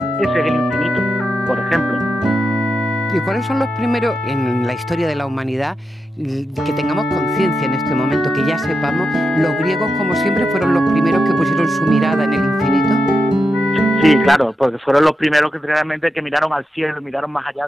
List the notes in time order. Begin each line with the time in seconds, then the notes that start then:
Already playing: C#3 E5
0.01 C#4
0.23 B2 D5
0.48 B3
0.70 B3 D4 B4
0.97 G3
1.20 G4
1.46 B3
1.74 B3 D4
2.00 G3
2.22 A2 C#4 E4 B4
3.32 A4
6.57 D3 A4
6.83 D4
7.11 D4 F#4
7.36 A3
7.86 D4
8.12 D4 F#4
8.38 A3
8.63 D3 G#4
8.88 B3
9.14 B3 E4
9.38 G#3
9.62 B4
9.88 B3
10.12 B3 E4
10.37 G#3
10.61 C#3 C#5
10.86 A3
11.11 A3 G4
11.37 G3
11.87 A3
12.11 A3 G4
12.36 G3
12.60 C#3 A4
12.84 A3
13.08 A3 G4
13.31 G3
13.53 B4
13.78 A3
14.02 A3 G4
14.25 G3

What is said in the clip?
ese es el infinito, por ejemplo. ¿Y cuáles son los primeros en la historia de la humanidad que tengamos conciencia en este momento, que ya sepamos, los griegos, como siempre, fueron los primeros que pusieron su mirada en el infinito? Sí, claro, porque fueron los primeros que realmente que miraron al cielo, miraron más allá